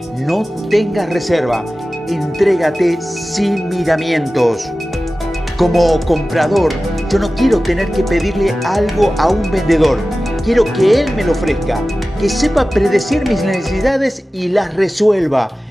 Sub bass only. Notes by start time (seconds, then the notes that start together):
4.93 E1
5.34 E1
5.75 E1
6.16 D1
6.71 E1
7.11 E1
7.53 E1
7.93 E1
8.35 D1
8.89 E1
9.30 E1
9.71 E1
10.12 E1
10.53 D1
11.07 E1
11.48 E1
11.89 E1
12.30 E1
12.71 B1
13.25 D1
13.66 E1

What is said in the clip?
No tengas reserva. Entrégate sin miramientos. Como comprador, yo no quiero tener que pedirle algo a un vendedor. Quiero que él me lo ofrezca, que sepa predecir mis necesidades y las resuelva,